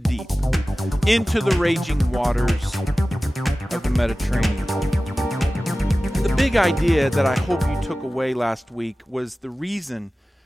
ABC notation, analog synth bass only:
X:1
M:4/4
L:1/16
Q:"Swing 16ths" 1/4=123
K:Gm
V:1 name="Analog synth bass" clef=bass
z2 G,,,2 z G,,, z G,,, z2 D,, z G,,, z2 G,,,- | G,,, z G,,,2 z G,,, z G,,, z2 D,, z G,,, z2 G,,,- | G,,, z G,,,2 z G,,, z G,,, z2 D,, z G,,, z2 G,,,- | G,,, z G,,,2 z G,,, z G,,, z2 G,, z D,, z G,,,2 |
z16 |]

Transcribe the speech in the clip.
deep, into the raging waters of the Mediterranean. And the big idea that I hope you took away last week was the reason